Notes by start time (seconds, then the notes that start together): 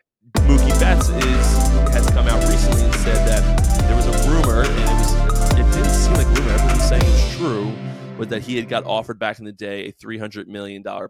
0.35 A1 C3 G3 A3 C4 D4 G4 B4 D5 E5, kick, closed hi-hat
0.48 B4
0.58 G4, closed hi-hat
0.70 A1 A3 C4 G4 B4 C5 E5, closed hi-hat
0.75 closed hi-hat
0.79 G4, closed hi-hat
0.91 B4
1.00 A1 A3 C4 G4 B4 C5 D5, kick, open hi-hat, high woodblock
1.07 closed hi-hat
1.13 C5 E5
1.22 G4, clap, closed hi-hat
1.34 A1 A3 C4 G4 B4 E5
1.44 G4 G5, closed hi-hat
1.55 C5, closed hi-hat
1.60 closed hi-hat
1.65 A1 A3 C4 G4 B4 D5, closed hi-hat
1.77 B4 E5
1.86 G4, closed hi-hat, high woodblock
1.92 closed hi-hat
1.98 C5 E5, closed hi-hat
2.03 E3, closed hi-hat
2.07 E1 D3 G3 B3 D4 E4 G4 B4 D5, kick, closed hi-hat
2.20 D5
2.29 G4 E5, closed hi-hat
2.41 E1 G3 D4 E4 B4 E5, closed hi-hat
2.46 closed hi-hat
2.51 G4, closed hi-hat
2.63 D5
2.71 E1 E3 G3 B3 E4 G4 B4 D5, kick, open hi-hat
2.78 closed hi-hat
2.84 E5
2.94 clap, closed hi-hat
3.05 E1 G3 D4 E4 B4 D5 E5
3.15 G4 E5, closed hi-hat
3.27 E5, closed hi-hat
3.32 closed hi-hat
3.36 E1 G3 D4 E4 G4 B4 D5 E5, closed hi-hat
3.48 D5
3.58 G4 G5, kick, closed hi-hat
3.64 closed hi-hat
3.70 E5, closed hi-hat
3.75 D3 C4, closed hi-hat
3.79 D1 D3 A3 C4 D4 F4 A4 C5 D5 F5, kick, closed hi-hat
3.91 D5
4.01 A4, closed hi-hat
4.13 D1 A3 D4 F4 C5 E5 F5, closed hi-hat
4.18 closed hi-hat
4.22 A4, closed hi-hat
4.34 D5
4.43 D1 D3 C4 F4 D5, kick, open hi-hat, high woodblock
4.50 closed hi-hat
4.56 F5
4.65 A4, clap, closed hi-hat
4.77 D1 A3 D4 F4 C5 D5 E5
4.87 A4 A5, closed hi-hat
4.98 F5, closed hi-hat
5.03 closed hi-hat
5.08 D1 A3 D4 F4 A4 C5 D5, closed hi-hat
5.20 D5 F5
5.29 A4, closed hi-hat, high woodblock
5.35 closed hi-hat
5.41 F5, closed hi-hat
5.46 G3, closed hi-hat
5.50 G1 C3 G3 D4 F4 G4 C5 D5, kick, closed hi-hat
5.63 D5
5.72 G4 F5, closed hi-hat
5.84 G1 G3 D4 F4 C5 E5 F5, closed hi-hat
5.89 closed hi-hat
5.94 G4, closed hi-hat
6.05 D5 E5
6.14 G1 G3 D4 F4 C5 D5, kick, open hi-hat
6.21 closed hi-hat
6.27 F5
6.37 clap, closed hi-hat
6.48 G1 G3 D4 F4 C5 D5 E5
6.58 G4 F5, closed hi-hat
6.70 F5, clap, closed hi-hat
6.75 closed hi-hat
6.79 G1 G3 D4 F4 G4 C5 D5 E5, closed hi-hat
6.91 D5
6.98 A1 A3 C4 G4 B4 C5 D5, kick, crash
7.02 C5 D5